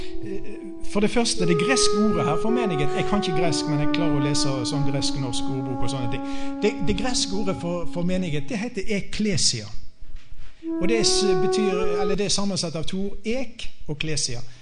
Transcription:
Already playing: E4
1.37 A4
1.44 G#4
2.48 F#4
3.45 D4
4.72 C#4
10.63 E4
10.89 F#4
11.72 G#4
11.79 A4
11.85 G#4

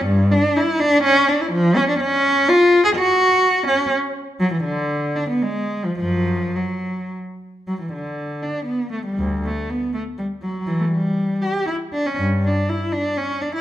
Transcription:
0.05 G2
0.32 D4
0.56 E4
0.80 D4
1.04 C#4
1.28 D4
1.41 E4
1.53 F3
1.76 C#4
1.89 D4
2.00 C#4
2.48 F4
2.84 G#4
2.96 F#4
3.67 C#4
4.40 F#3
4.53 E3
4.64 D3
5.15 D4
5.29 B3
5.42 G#3
5.84 F3
5.99 F#2 F3
6.56 F#3
7.67 F#3
7.81 E3
7.93 D3
8.42 D4
8.66 B3
8.92 A3
9.05 G3
9.19 D2
9.45 A3
9.70 B3
9.94 A3
10.18 G3
10.42 F#3
10.67 E3
10.80 A3
10.92 G3
11.42 G4
11.67 E4
11.93 D4
12.06 C#4
12.19 G2
12.45 D4
12.68 E4
12.92 D4
13.17 C#4
13.41 D4
13.54 E4

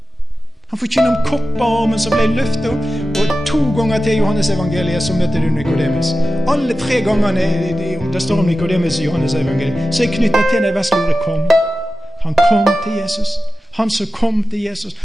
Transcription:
Already playing: C5
0.95 D2 E5
1.24 D3
1.55 A3
1.84 D4
2.12 A2 D5
2.43 A3
2.71 D3
3.00 G3
3.15 A3
3.29 D2 D5
3.59 D3
3.89 A3
4.18 D4
4.48 A2
4.77 A3
5.06 A2
5.36 A#2
5.65 C3 E3 G3 C4 E4
5.95 E3
6.24 G3
6.52 C4
6.82 C3
7.13 G3
7.42 E3
7.72 G3
8.01 C3
8.29 E3
8.59 G3
8.89 C4
9.17 C3
9.47 G3
9.75 E3
10.05 G3
10.34 C5
10.92 D5
11.50 E5
12.38 F5
12.67 D5

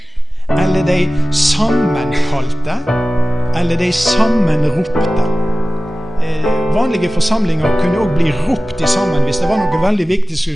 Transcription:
0.49 D2 D3 D4 F#4 E5
1.68 D4 F#4 A4
2.87 B1 B2 B3 F#4 D5
4.05 B3 F#4 D5
4.95 A1 A2 A3 G4 B4
5.03 C5
6.44 A3 G4 C5
7.63 B1 B2 B3 G4 D5
8.82 B3 G4 D5
9.42 G5
9.57 A5
9.72 B5

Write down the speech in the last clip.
eller de sammenkalte, eller de sammenropte. Eh, vanlige forsamlinger kunne også bli ropt sammen hvis det var noe veldig viktig som